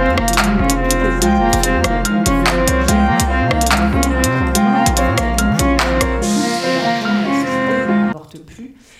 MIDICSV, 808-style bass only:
0, 0, Header, 1, 2, 480
1, 0, Start_track
1, 0, Key_signature, -4, "minor"
1, 0, Tempo, 416667
1, 1402, Time_signature, 4, 2, 24, 8
1, 9365, End_track
2, 0, Start_track
2, 0, Title_t, "808-style bass"
2, 0, Program_c, 0, 38
2, 82, Note_on_c, 0, 41, 98
2, 196, Note_off_c, 0, 41, 0
2, 202, Note_on_c, 0, 29, 109
2, 442, Note_on_c, 0, 31, 103
2, 459, Note_off_c, 0, 29, 0
2, 561, Note_on_c, 0, 29, 96
2, 578, Note_off_c, 0, 31, 0
2, 676, Note_off_c, 0, 29, 0
2, 682, Note_on_c, 0, 29, 107
2, 1401, Note_on_c, 0, 36, 99
2, 1419, Note_off_c, 0, 29, 0
2, 1583, Note_on_c, 0, 29, 98
2, 1600, Note_off_c, 0, 36, 0
2, 1753, Note_off_c, 0, 29, 0
2, 1762, Note_on_c, 0, 29, 109
2, 2003, Note_on_c, 0, 41, 96
2, 2020, Note_off_c, 0, 29, 0
2, 2114, Note_off_c, 0, 41, 0
2, 2121, Note_on_c, 0, 29, 110
2, 2352, Note_off_c, 0, 29, 0
2, 2602, Note_on_c, 0, 29, 105
2, 2841, Note_on_c, 0, 31, 99
2, 2858, Note_off_c, 0, 29, 0
2, 3070, Note_off_c, 0, 31, 0
2, 3081, Note_on_c, 0, 36, 106
2, 3312, Note_off_c, 0, 36, 0
2, 3321, Note_on_c, 0, 36, 109
2, 3563, Note_on_c, 0, 55, 101
2, 3580, Note_off_c, 0, 36, 0
2, 3677, Note_off_c, 0, 55, 0
2, 3681, Note_on_c, 0, 36, 112
2, 3922, Note_on_c, 0, 48, 99
2, 3940, Note_off_c, 0, 36, 0
2, 4036, Note_off_c, 0, 48, 0
2, 4042, Note_on_c, 0, 36, 113
2, 4401, Note_on_c, 0, 37, 95
2, 4419, Note_off_c, 0, 36, 0
2, 4516, Note_off_c, 0, 37, 0
2, 4522, Note_on_c, 0, 36, 108
2, 4883, Note_on_c, 0, 48, 103
2, 4900, Note_off_c, 0, 36, 0
2, 5062, Note_on_c, 0, 36, 103
2, 5079, Note_off_c, 0, 48, 0
2, 5233, Note_off_c, 0, 36, 0
2, 5603, Note_on_c, 0, 34, 113
2, 5842, Note_on_c, 0, 46, 101
2, 5860, Note_off_c, 0, 34, 0
2, 5956, Note_off_c, 0, 46, 0
2, 5962, Note_on_c, 0, 34, 107
2, 6323, Note_on_c, 0, 53, 100
2, 6340, Note_off_c, 0, 34, 0
2, 6436, Note_off_c, 0, 53, 0
2, 6442, Note_on_c, 0, 34, 107
2, 6903, Note_off_c, 0, 34, 0
2, 6922, Note_on_c, 0, 34, 103
2, 7152, Note_off_c, 0, 34, 0
2, 9365, End_track
0, 0, End_of_file